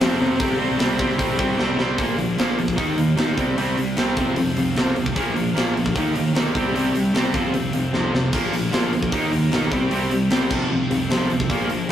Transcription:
Already playing: C4
0.00 F1 F2 C3 F3 A3 C4 F4, snare, open hi-hat
0.18 F1 F2 C3 F3
0.38 C2 C3 E3 G3 C4 E4, kick, open hi-hat
0.58 C3 G3 C4
0.78 C2 C3 G3 C4, snare, open hi-hat
0.98 C2 C3 E3 G3 C4 E4, kick
1.18 C2 C3 G3 C4, kick, open hi-hat
1.38 C2 C3 G3 C4, kick
1.58 C2 C3 E3 G3 C4 E4, snare
1.77 C2 C3 G3 C4, snare
1.98 A#1 A#2 D3 F3 A#3 D4, kick, open hi-hat
2.17 A#1 A#2 F3, open hi-hat
2.38 A#1 A#2 F3 A#3, snare, open hi-hat
2.57 A#1 A#2 F3, open hi-hat
2.68 kick
2.76 D#2 D#3 G3 A#3 D#4, kick, open hi-hat
2.97 D#2 D#3 A#3, open hi-hat
3.16 A#2 D#3 A#3 D#4, snare, open hi-hat
3.37 C2 C3 G3 C4 E4, kick, open hi-hat
3.57 C2 C3 G3 C4, open hi-hat
3.77 C2 C3 G3, open hi-hat
3.97 C2 C3 G3 C4, snare, open hi-hat
4.16 C2 F2 C3 F3 C4 F4 A4, kick, open hi-hat
4.36 C2 F2 C3, open hi-hat
4.57 C2 F2 C3, open hi-hat
4.75 C2 F2 C3 F3, snare, open hi-hat
4.95 C2 F2 C3, open hi-hat
5.06 kick
5.15 A#1 A#2 D3 F3 A#3 D4 A#4, kick, open hi-hat
5.35 A#1 A#2 F3, open hi-hat
5.54 A#1 A#2 F3 A#3, snare, open hi-hat
5.75 A#1 A#2 F3, open hi-hat
5.86 kick
5.95 D#2 D#3 G3 A#3 D#4 G4, kick, open hi-hat
6.15 D#2 D#3 A#3, open hi-hat
6.35 D2 D#3 A#3 D#4, snare, open hi-hat
6.54 C2 C3 G3 C4 E4 G4, kick, open hi-hat
6.74 C2 C3 G3 C4, open hi-hat
6.94 C2 C3 G3, open hi-hat
7.13 C2 C3 G3 C4, snare, open hi-hat
7.34 C2 F2 C3 F3 C4 F4 A4, kick, open hi-hat
7.54 C2 F2 C3, open hi-hat
7.73 C2 F2 C3, open hi-hat
7.93 C2 F2 C3 F3, snare
8.13 C2 F2 C3, snare
8.32 A#1 A#2 D3 F3 A#3 D4 A#4, kick, open hi-hat, crash
8.53 A#1 A#2 F3, open hi-hat
8.72 A#1 A#2 F3 A#3, snare, open hi-hat
8.93 D2 A#2 F3, open hi-hat
9.03 kick
9.11 D#2 D#3 G3 A#3 D#4 G4, kick, open hi-hat
9.32 D#2 D#3 A#3, open hi-hat
9.51 B1 D#3 A#3 D#4, snare, open hi-hat
9.72 C2 C3 G3 C4 E4 G4, kick, open hi-hat
9.91 C2 C3 G3 C4, open hi-hat
10.11 C2 C3 G3, open hi-hat
10.30 C2 C3 G3 C4, snare, open hi-hat
10.50 C2 F2 C3 F3 C4 F4 A4, kick, crash
10.71 C2 F2 C3
10.91 C2 F2 C3, open hi-hat
11.10 C2 F2 C3 F3, snare, open hi-hat
11.30 C2 F2 C3, open hi-hat
11.40 kick
11.50 A#1 A#2 D3 F3 A#3 D4 A#4, kick, open hi-hat
11.70 A#1 A#2 F3, open hi-hat

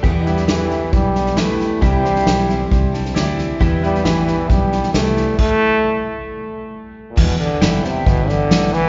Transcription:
0.03 E2 B2 E3 G3 B3 E4 G4 B4 D5, kick, snare
0.25 E3 G3 B3 E4 G4 B4, snare
0.30 E5
0.37 snare
0.47 E3 G3 B3 E4 G4 A4, snare, hi-hat pedal
0.69 E3 G3 B3 E4, snare
0.93 B1 G3, kick, snare
1.14 E3 G3 B3 E4, snare
1.26 snare
1.36 E3 G3 A3 B3 E4 G4 B4, snare, hi-hat pedal
1.60 snare
1.80 C2 C3 E3 G3 C4 E4 G4 B4 E5, kick, snare
2.03 G3 C4 E4 G4 C5, snare
2.16 snare
2.25 B1 E3 G3 C4 E4 G4 C5, snare, hi-hat pedal
2.47 G3 C4 E4, snare
2.71 C2, kick, snare
2.92 G3 C4 E4 A5, snare
3.05 snare
3.14 D2 E3 G3 C4 E4 G4 D5 G5, snare, hi-hat pedal
3.37 E5, snare
3.59 E2 B2 E3 G3 B3 E4 G4 B4 E5, kick, snare
3.82 E3 G3 B3 E4 G4 B4, snare
3.94 snare
4.04 A1 E3 G3 B3 E4 G4 B4, snare, hi-hat pedal
4.26 E3 G3 B3 E4, snare
4.49 B1 G3, kick, snare
4.71 E3 G3 B3 E4, snare
4.83 snare
4.93 C2 E3 G3 A3 B3 E4 G4 D5, snare, hi-hat pedal
4.97 E4
5.17 snare
5.38 A3, kick, crash
7.11 A#2
7.16 E1 E2 B2 E3 G3 B3 E4, kick, snare, crash
7.40 D3, muted fingered electric bass stroke, snare
7.60 F#1 E3 G3 B3 E4 B4 E5 G5, snare, hi-hat pedal
7.83 C3 E3 G3 B3 E4, muted fingered electric bass stroke, snare
8.05 G1 B2 E3 G3 B3 E4, kick, snare
8.27 D3 E3 G3 B3 E4, snare
8.49 A1 E3 G3 B3 E4, snare, hi-hat pedal
8.73 E3, snare

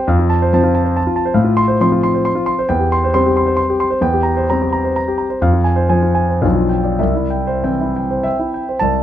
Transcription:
0.07 F2 F5
0.19 F4
0.30 A5
0.42 C5
0.53 F3 C4 A5
0.64 F4
0.75 A5
0.84 C5
0.97 A5
1.07 F4
1.16 A5
1.25 C5
1.34 A2 F5
1.44 F4
1.57 C6
1.68 C5
1.81 F3 C4 C6
1.92 F4
2.03 C6
2.14 C5
2.25 C6
2.35 F4
2.46 C6
2.59 C5
2.69 E2 G5
2.79 G4
2.92 C6
3.04 C5
3.14 G3 C4 C6
3.26 G4
3.37 C6
3.46 C5
3.57 C6
3.70 G4
3.80 C6
3.90 C5
4.01 E2 G5
4.13 G4
4.23 A#5
4.37 C5
4.49 G3 C4 A#5
4.62 G4
4.73 A#5
4.84 C5
4.96 A#5
5.08 G4
5.18 A#5
5.30 C5
5.42 F2 F5
5.53 F4
5.64 G#5
5.76 C5
5.89 F3 C4 G#5
6.02 F4
6.15 G#5
6.29 C5
6.42 B1 F3 D4 F5
6.55 F4
6.69 G5
6.83 D5
6.99 C2 E5
7.15 E4
7.30 G5
7.47 C5
7.64 E3 C4 G5
7.81 E4
7.96 G5
8.11 C5
8.23 E5 G5
8.39 E4
8.54 G5
8.69 C5
8.79 C2 A5

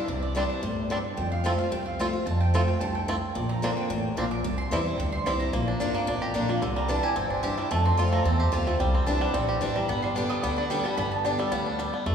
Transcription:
0.08 C2 C3 E5
0.22 D5
0.35 E3 G3 C4 D4 E4 C5
0.49 C5
0.63 G1 A2
0.90 G2 G3 C4 D4
1.17 F2 G5
1.32 F5
1.44 F3 A3 C4 F4
1.58 C4 F4 F5
1.72 C2 C3 G5
1.86 F5
1.99 F3 A3 C4 F4
2.13 C4 F4
2.26 F2 A5
2.40 G5
2.54 F3 A3 C4 F4
2.68 C4 F4 G5
2.81 C2 G2 A5
2.95 G5
3.08 A2 A3 C4 F4
3.35 A#1 A#2 D5
3.49 A#5
3.62 D3 A#3 C4 D4 F4
3.77 G5
3.90 A1 A2
4.17 A#1 A#2 A#3 C4 D4 F5
4.31 D6
4.44 C2 C3
4.58 C6
4.71 E2 E3 G3 C4 E4
4.86 C4 E4
4.98 D2 G2 G5
5.12 C6
5.26 C2 E3 G3 C4 E4
5.40 C4 E4 A#5
5.53 A#1 A#2 A#3
5.68 D4
5.80 G1 D3 A#3 D4 F4 F5
5.94 A#3 D6
6.07 A1 F2 D4
6.22 G4 A#5
6.34 A#1 D3 A#3 D4 F4
6.49 A#3 D4 F4
6.62 C2 C3 D3
6.76 G3 A#5
6.88 E3 G3 D4 E4 A5
7.03 D4 E4 G4 G#5
7.16 G1 G2 C4 G5
7.30 D4 C5
7.43 E3 G3 D4 E4 G4 E5
7.57 G3 D4 E4 G5
7.71 F2 A3 A5
7.85 C4 C6
7.97 F2 F3 A3 C4 F4 D6
8.12 A3 A#5
8.25 E2 C3 C4 A5
8.40 G4 C5
8.52 D2 F3 A3 C4 F4 F5
8.66 A3 C4 F4 A5
8.79 C2 C3 G3 G5
8.95 C4
9.06 C2 E3 G3 D4 E4 A5
9.21 G3 F#5
9.34 A#1 G2 C4 G5
9.49 G4
9.61 A1 E3 G3 D4 E4
9.75 G3 A#5
9.88 G1 G2 B3 B5
10.02 G3 C6
10.15 D3 G3 B3 D4 G4 D6
10.29 G3 D#6
10.43 D2 D3 B3 D6
10.56 D4 B5
10.70 D3 G3 B3 G4 G5
10.84 B3 G4 A5
10.97 G1 G2 B3 B5
11.12 A5
11.24 D3 G3 B3 D4 G4 G5
11.39 G3 B3 G4 E5
11.52 D2 A2 B3 F5
11.66 D4
11.79 G2 G3
11.94 B3
12.06 F1 F2 A3

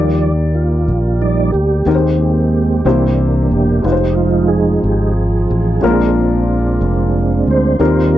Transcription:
Already playing: D#2 D#3 F3 G3 A#3 D#4 G4 D5
0.55 F4
0.88 A#1
1.21 F3 G3 D#4 D5
1.52 D2 G4
1.85 D#2 D#3 G#3 A#3 C4 D#4 G4 A#4
1.95 C5
2.85 C2 C3 E3 A#3 C4 D4 E4 G4 C5
3.51 E1 G4
3.82 F1 F3 G#3 C4 D#4 F4 B4
3.92 C5
4.15 F4
4.48 G#4
4.84 G#1 G#3 D#4 G4
5.50 A1
5.81 A#1 A#2 G#3 A#3 C4 D4 F4 A#4
5.89 D4
6.81 F1
7.47 D2 C5
7.79 D#2 D#3 G3 C4 D#4 F4 A#4

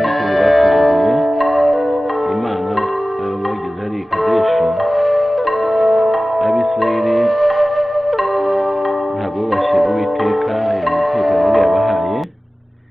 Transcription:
0.03 D3 C#5 D5, high woodblock
0.18 A3 D5
0.39 D4
0.57 E4
0.72 A4, low woodblock
1.33 E5
1.39 D3 D5, high woodblock
1.67 D5
1.73 B4
2.03 B4
2.09 A4, high woodblock, low woodblock
2.42 A4
2.74 G4, high woodblock
3.45 high woodblock, low woodblock
4.11 A2, high woodblock
4.15 A4
4.48 B4
4.72 E5
4.77 D5, high woodblock, low woodblock
5.38 B4
5.45 A2 A4, high woodblock
5.63 E3
5.79 A3
5.97 B3
6.14 E4, high woodblock, low woodblock
6.82 D5, high woodblock
7.50 high woodblock, low woodblock
8.13 A4
8.18 G3 G4, high woodblock
8.36 D4
8.85 high woodblock, low woodblock
9.51 D3 D5, high woodblock
9.62 B4
9.66 D5
9.85 B4
10.17 A4, high woodblock, low woodblock
10.48 E5
10.83 D3 D5, high woodblock
11.04 A3
11.22 D4
11.40 E4
11.54 high woodblock, low woodblock
11.59 A4

